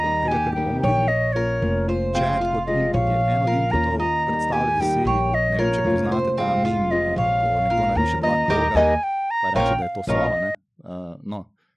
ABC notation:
X:1
M:4/4
L:1/8
Q:1/4=114
K:Bbdor
V:1 name="Flute"
b a g g e d2 z | f2 e f3 b b- | b a g g e d2 z | f2 e f3 b b- |
b a g b g f e2 |]
V:2 name="Cuban tres"
e G2 d2 B2 c | C F2 d2 B2 e- | e G2 d2 B2 c | C F2 d2 B2 e |
[GBe] [GBe] z2 [FBd] z [FBd] z |]
V:3 name="Nylon-string guitar"
[E,G,B,EG] [B,EG] [E,G,B,EG]2 z [B,DF] [F,B,DF] [B,DF] | [C,F,A,CF] [A,CF] [C,F,A,CF]2 z [B,DF] [F,B,DF] [B,DF] | [E,G,B,EG] [B,EG] [E,G,B,EG]2 z [B,DF] [F,B,DF] [B,DF] | [C,F,A,CF] [A,CF] [C,F,A,CF]2 z [B,DF] [F,B,DF] [B,DF] |
[G,B,E] [G,B,E] z2 [F,B,D] z [F,B,D] z |]
V:4 name="Upright bass" clef=bass
E,,3 B,,,3 F,,,2- | F,,,3 B,,,3 E,,2- | E,,3 B,,,3 F,,,2- | F,,,3 B,,,3 E,,2 |
E,, E,, z2 B,,, z B,,, z |]